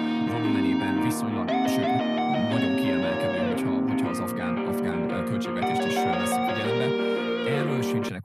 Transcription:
Already playing: clean electric guitar D#2 A#2, lead electric guitar D#4
0.27 clean electric guitar D#2 A#2
0.44 clean electric guitar D#2 C3
0.79 clean electric guitar D#2 C3
0.95 clean electric guitar D#2 A#2
1.31 clean electric guitar D#2 A#2
1.47 clean electric guitar D#2 C3, lead electric guitar F#5
1.66 lead electric guitar D#5
1.82 clean electric guitar D#2 C3, lead electric guitar F#5
1.99 clean electric guitar D#2 A#2, lead electric guitar D#5
2.18 lead electric guitar F#5
2.33 clean electric guitar D#2 A#2, lead electric guitar D#5
2.49 clean electric guitar D#2 C3, lead electric guitar C#5
2.85 clean electric guitar D#2 C3
3.02 clean electric guitar D#2 A#2
3.37 clean electric guitar D#2 A#2
3.53 clean electric guitar D#2 C3
3.88 clean electric guitar D#2 C3
4.05 clean electric guitar A#2 F3
4.40 clean electric guitar A#2 F3
4.57 clean electric guitar A#2 G3
4.92 clean electric guitar A#2 G3
5.09 clean electric guitar A#2 F3
5.45 clean electric guitar A#2 F3
5.61 clean electric guitar A#2 G3, lead electric guitar F#5
5.80 lead electric guitar C#5
5.96 clean electric guitar A#2 G3, lead electric guitar F#5
6.12 clean electric guitar A#2 F3, lead electric guitar C#5
6.32 lead electric guitar F#5
6.47 clean electric guitar A#2 F3, lead electric guitar C#5
6.64 clean electric guitar A#2 G3, lead electric guitar A#4
6.98 clean electric guitar A#2 G3
7.16 clean electric guitar A#2 F3
7.51 clean electric guitar A#2 F3
7.67 clean electric guitar A#2 G3
8.02 clean electric guitar A#2 G3

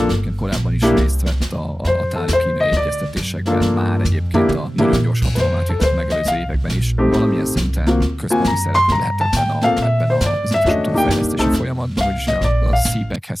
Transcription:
0.09 upright bass G1, brush sweep, snare
0.52 upright bass A#1, snare, hi-hat pedal
0.82 grand piano A#3 D4 E4 G4, snare
0.97 upright bass C2, brush sweep, snare
1.26 snare
1.40 upright bass E2, snare, hi-hat pedal
1.84 upright bass F2, grand piano C5, brush sweep, snare
2.15 grand piano A4
2.28 upright bass E2, snare, hi-hat pedal
2.33 grand piano C5
2.61 grand piano D#5
2.72 upright bass D2, brush sweep, snare
2.77 grand piano D5
3.16 upright bass F#2, snare, hi-hat pedal
3.46 grand piano A#3 D4 F4 A4, snare
3.60 upright bass G2, brush sweep, snare
4.04 upright bass F2, floor tom, hi-hat pedal
4.34 grand piano A#3 D4 E4 G4, floor tom
4.48 upright bass C3, mid tom
4.78 grand piano A#3 D4 E4 G4, mid tom
4.92 upright bass A#2, snare, hi-hat pedal
5.22 kick, crash
5.35 upright bass F2, grand piano B4, brush sweep, snare
5.40 grand piano C5
5.69 grand piano A4
5.80 upright bass D2, grand piano B4 C5, snare, hi-hat pedal
6.10 grand piano D#5, snare
6.25 upright bass C2, grand piano F5, brush sweep, snare
6.54 kick
6.68 upright bass A#1, snare, hi-hat pedal
6.98 grand piano A3 C4 D#4 G4
7.12 upright bass A1, brush sweep, snare
7.56 upright bass C2, snare, hi-hat pedal
7.86 grand piano A#3 C4 F4 F#4, snare
8.00 upright bass D2, brush sweep, snare
8.30 grand piano A#3 C4 F4 F#4 G#5
8.44 upright bass F#2, grand piano A#5, snare, hi-hat pedal
8.74 grand piano C6, snare
8.89 upright bass G2, grand piano A#5, brush sweep, snare
9.21 grand piano A5
9.33 upright bass A2, snare, hi-hat pedal
9.37 grand piano G5
9.61 grand piano A#3 C4 F4 A4 F5, snare
9.76 upright bass A#2, brush sweep, snare
9.82 grand piano E5
10.10 grand piano C5
10.21 upright bass G2, snare, hi-hat pedal
10.26 grand piano D5
10.51 grand piano E5, snare
10.64 upright bass D#2, grand piano A3 C#4 D4 F#4, brush sweep, snare
10.69 grand piano D#5
10.94 grand piano A#3 D4 D#4 G4 G5
11.08 upright bass G2, snare, hi-hat pedal
11.23 upright bass D#2
11.38 upright bass C2, grand piano A3 C4 D#4 A4, snare
11.52 upright bass F2, brush sweep, snare
11.97 upright bass C2, grand piano F5, snare, hi-hat pedal
12.27 grand piano D#5, snare
12.41 upright bass A#1, grand piano D5, brush sweep, snare
12.73 grand piano F5
12.85 upright bass A1, snare, hi-hat pedal

